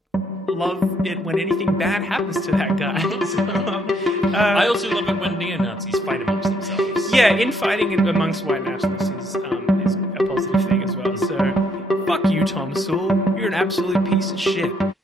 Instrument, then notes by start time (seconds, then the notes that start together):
synth arpeggio sound
0.14 G3
0.48 G4
0.65 F4
0.82 G3
0.99 G3
1.34 G4
1.51 F4
1.68 G3
1.85 G3
2.19 G4
2.36 F4
2.53 G3
2.70 G3
3.04 G4
3.21 F4
3.38 G3
3.55 G3
3.89 G4
4.06 F4
4.23 G3
4.40 G3
4.74 G4
4.91 F4
5.08 G3
5.25 G3
5.59 G3
5.94 G4
6.11 F4
6.28 G3
6.45 G3
6.79 G4
6.96 F4
7.13 G3
7.30 G3
7.64 G4
7.81 F4
7.98 G3
8.15 G3
8.49 G4
8.67 F4
8.84 G3
9.01 G3
9.35 G4
9.52 F4
9.69 G3
9.86 G3
10.20 G4
10.37 F4
10.54 G3
10.71 G3
11.05 G4
11.22 F4
11.39 G3
11.56 G3
11.90 G4
12.07 F4
12.24 G3
12.41 G3
12.76 G4
12.93 F4
13.10 G3
13.27 G3
13.61 G4
13.78 F4
13.95 G3
14.12 G3
14.46 G4
14.63 F4
14.80 G3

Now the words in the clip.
love it when anything bad happens to that guy. so, um, uh, I also love it when neo Nazis fight amongst themselves. yeah, infighting amongst white nationalists is um, is a positive thing as Mm. well. So, fuck you, Tom Sewell. You're an absolute piece of shit.